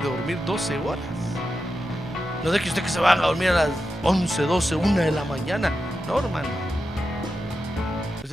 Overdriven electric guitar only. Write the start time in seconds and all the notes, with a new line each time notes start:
0.01 A2 E3 A3 C#4 E4
1.35 B2 E3 F#3 B3 E4
2.16 B2 E3 F#3 B3 E4
2.42 E3 G#3 B3 E4
3.22 E3 G#3 B3 E4
3.49 A2 E3 A3 C#4 E4
4.29 A2 E3 A3 C#4 E4
5.62 B2 E3 F#3 B3 E4
6.43 B2 E3 F#3 B3 E4
6.70 E3 G#3 B3 E4
7.49 E3 G#3 B3 E4
7.76 A2 E3 A3 C#4 E4